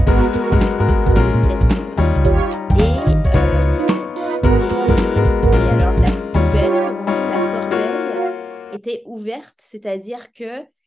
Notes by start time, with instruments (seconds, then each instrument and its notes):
0.06 fingered electric bass G#1, grand piano G#3 B3 F#4 A#4, analog polysynth B3 F#4 A#4, kick, crash
0.34 analog polysynth B3 F#4 A#4, muted fingered electric bass stroke, clap, closed hi-hat
0.52 fingered electric bass G#2, grand piano G#3 B3 F#4 A#4, kick, closed hi-hat
0.61 muted fingered electric bass stroke, snare, clap, closed hi-hat
0.79 fingered electric bass G#2, grand piano G#3 B3 F#4 A#4
0.88 kick, closed hi-hat
1.06 fingered electric bass G#1, analog polysynth B3 F#4 A#4, kick, closed hi-hat
1.16 fingered electric bass A#1, grand piano G#3 C#4 F4 A#4, snare, closed hi-hat
1.34 fingered electric bass A#2
1.43 kick, closed hi-hat
1.61 fingered electric bass A#1, kick, closed hi-hat
1.70 snare, clap, closed hi-hat
1.97 fingered electric bass D#2, grand piano G3 D#4 F4 C#5, open hi-hat
2.16 fingered electric bass C#2, closed hi-hat
2.24 fingered electric bass D#2, analog polysynth F4 G4 C#5, kick, closed hi-hat
2.52 grand piano A#5, clap, closed hi-hat
2.70 fingered electric bass G2, grand piano G5, kick, closed hi-hat
2.79 fingered electric bass D#2, grand piano F5, snare, clap, closed hi-hat
2.97 analog polysynth F4 G4 C#5, grand piano D#5
3.07 fingered electric bass D#3, kick, closed hi-hat
3.24 grand piano C#5, kick, closed hi-hat
3.34 fingered electric bass C#2, grand piano B3 D#4 F4 C#5, kick, snare, closed hi-hat
3.52 fingered electric bass C#2
3.61 closed hi-hat
3.79 analog polysynth D#4 F4 B4, closed hi-hat
3.88 grand piano C#6, snare, clap, closed hi-hat
4.15 analog polysynth D#4 F4 B4, open hi-hat
4.34 closed hi-hat
4.43 fingered electric bass G#1, grand piano G#3 B3 F#4 A#4, analog polysynth B3 F#4 A#4, kick, closed hi-hat
4.70 analog polysynth B3 F#4 A#4, muted fingered electric bass stroke, clap, closed hi-hat
4.88 fingered electric bass G#2, grand piano G#3 B3 F#4 A#4, kick, closed hi-hat
4.98 snare, clap, closed hi-hat
5.16 fingered electric bass G#2, grand piano G#3 B3 F#4 A#4
5.25 kick, closed hi-hat
5.42 fingered electric bass G#1, analog polysynth B3 F#4 A#4, kick, closed hi-hat
5.52 fingered electric bass A#1, grand piano G#3 C#4 F4 A#4, snare, closed hi-hat
5.71 fingered electric bass A#2
5.80 kick, closed hi-hat
5.97 fingered electric bass A#1, kick, closed hi-hat
6.07 snare, clap, closed hi-hat
6.34 fingered electric bass D#2, grand piano G3 D#4 F4 C#5, open hi-hat
6.52 fingered electric bass C#2, closed hi-hat
6.61 analog polysynth F4 G4 C#5
7.07 grand piano G3 D#4 F4 C#5
7.33 grand piano G3 D#4 F4 C#5, analog polysynth F4 G4 C#5
7.71 grand piano A#3 F4 F#4 C#5
8.15 analog polysynth F#4 A#4 F5